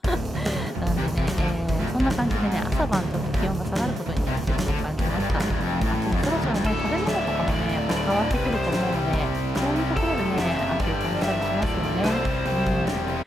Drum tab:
CC |----------------|----------------|----------------|----------------|
HH |o-o-o-o-o-o-o-o-|o-o-o-o-o-o-o-o-|o-o-o-o-o-o-o-o-|o-o-o-o-o-o-o---|
SD |----o-------o---|----o-------o---|----o-------o---|----o-------o--o|
T1 |----------------|----------------|----------------|--------------o-|
BD |o-------o--o-o--|o--o--o---o-----|o-------o--o-o--|o--o-o--o--o----|

CC |x---------------|----------------|----------------|----------------|
HH |--o-o-o-o-o-o-o-|o-o-o-o-o-o-o-o-|o-o-o-o-o-o-o-o-|o-o-o-o-o-o-o-o-|
SD |---oo-------o---|---oo-------o---|----oo------o---|----o-------o---|
T1 |----------------|----------------|----------------|----------------|
BD |o-------o-------|o-------o-------|o-------o-------|o-----o---o-----|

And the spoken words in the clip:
なんでね、えー、そんな感じでね、朝晩ちょっと気温が下がることにね、季節を感じました。あとはそろそろね、食べ物とかもね、やっぱり変わってくると思うので、そういうところでね、秋を感じたりしますよね。うん。